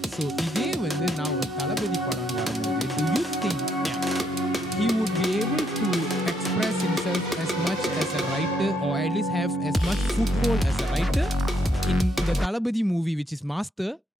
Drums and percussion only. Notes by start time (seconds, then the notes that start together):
0.04 kick, closed hi-hat, ride
0.12 snare
0.21 closed hi-hat, ride
0.30 ride
0.38 kick, snare, closed hi-hat, open hi-hat
0.47 snare
0.56 snare, closed hi-hat, ride
0.64 ride
0.73 kick, closed hi-hat, ride
0.90 snare, closed hi-hat, ride
1.08 kick, snare, closed hi-hat, ride
1.16 closed hi-hat
1.25 snare, closed hi-hat, ride
1.42 kick, closed hi-hat, ride
1.60 closed hi-hat, ride
1.77 kick, snare, closed hi-hat, ride
1.86 ride
1.94 closed hi-hat, ride
2.12 kick, closed hi-hat, ride
2.29 closed hi-hat, ride
2.38 snare
2.46 kick, snare, closed hi-hat, ride
2.55 closed hi-hat, ride
2.64 closed hi-hat, ride
2.81 kick, closed hi-hat, ride
2.90 snare
2.98 closed hi-hat, ride
3.07 ride
3.16 kick, snare, closed hi-hat, open hi-hat
3.25 snare
3.33 closed hi-hat, ride
3.42 snare
3.50 kick, closed hi-hat, ride
3.59 closed hi-hat
3.68 closed hi-hat, ride
3.85 kick, snare, closed hi-hat, ride
3.94 closed hi-hat
4.02 snare, closed hi-hat, ride
4.07 snare, ride
4.11 snare, ride
4.16 snare, ride
4.20 kick, snare, closed hi-hat, ride
4.37 closed hi-hat, ride
4.55 kick, snare, closed hi-hat, ride
4.63 ride
4.72 closed hi-hat, ride
4.89 kick, snare, closed hi-hat, ride
5.07 closed hi-hat, ride
5.15 snare
5.24 kick, snare, closed hi-hat, ride
5.33 closed hi-hat, ride
5.41 closed hi-hat, ride
5.59 kick, snare, closed hi-hat, ride
5.67 snare
5.76 closed hi-hat, ride
5.85 ride
5.93 kick, snare, closed hi-hat, open hi-hat
6.02 snare
6.11 snare, closed hi-hat, ride
6.19 ride
6.28 kick, snare, closed hi-hat, ride
6.45 snare, closed hi-hat, ride
6.63 kick, snare, closed hi-hat, ride
6.71 closed hi-hat
6.80 snare, closed hi-hat, ride
6.97 kick, snare, closed hi-hat, ride
7.15 snare, closed hi-hat, ride
7.32 kick, snare, closed hi-hat, ride
7.41 ride
7.49 snare, closed hi-hat, ride
7.67 kick, snare, closed hi-hat, ride
7.84 snare, closed hi-hat, ride
7.93 snare
8.01 kick, snare, closed hi-hat, ride
8.10 closed hi-hat, ride
8.19 snare, closed hi-hat, ride
9.75 kick, closed hi-hat, crash, ride
9.83 snare
9.92 closed hi-hat, ride
10.09 snare, closed hi-hat, ride
10.18 ride
10.27 open hi-hat, ride
10.44 closed hi-hat, ride
10.62 kick, closed hi-hat, ride
10.70 snare
10.79 snare, closed hi-hat, ride
10.88 closed hi-hat, ride
10.96 open hi-hat, ride
11.14 kick, closed hi-hat, ride
11.22 snare
11.31 closed hi-hat, ride
11.40 ride
11.48 snare, closed hi-hat, open hi-hat
11.57 snare
11.66 kick, open hi-hat, ride
11.74 snare
11.83 closed hi-hat, ride
12.00 kick, closed hi-hat, ride
12.18 snare, closed hi-hat, ride
12.26 closed hi-hat
12.35 snare, open hi-hat, ride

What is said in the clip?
so இதே வந்து நான் ஒரு தளபதி படம்னு வரும்போது do you think Yeah. he would be able to express himself as much as a writer or at least have as much foothold as a writer in the Thalapathy movie, which is Master,